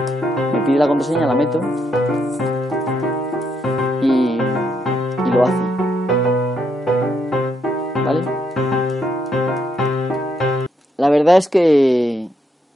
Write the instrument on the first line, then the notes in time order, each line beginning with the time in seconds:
grand piano
Already playing: C3 C4 C5
0.22 D#3 D#4 F4
0.36 C3 C4 C5
0.53 D#3 D#4 F4
0.84 D#3 D#4 F4
1.15 B2 B3 B4
1.31 B2 B3 B4
1.62 D3 D4 F4
1.93 B2 B3 B4
2.09 D3 D4 F4
2.39 C3 C4 C5
2.71 D#3 D#4 G4
2.87 C3 C4 C5
3.03 D#3 D#4 G4
3.32 D#3 D#4 G4
3.64 C3 C4 C5
3.78 C3 C4 C5
4.08 D#3 D#4 F4
4.39 C3 C4 C5
4.55 D#3 D#4 F4
4.85 C3 C4 C5
5.18 F#3 F#4 A4
5.31 C3 C4 C5
5.47 F#3 F#4 A4
5.78 F#3 F#4 A4
6.09 B2 B3 B4
6.24 B2 B3 B4
6.56 D3 D4 G4
6.87 B2 B3 B4
7.01 D3 D4 G4
7.32 C3 C4 C5
7.64 D#3 D#4 G4
7.95 C3 C4 C5
8.26 D#3 D#4 G4
8.56 C3 C4 C5
8.72 C3 C4 C5
9.02 D#3 D#4 F4
9.32 C3 C4 C5
9.47 D#3 D#4 F4
9.78 C3 C4 C5
10.10 D#3 D#4 G4
10.40 C3 C4 C5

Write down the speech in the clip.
me pide la contraseña, la meto y, y lo hace. ¿Vale? La verdad es que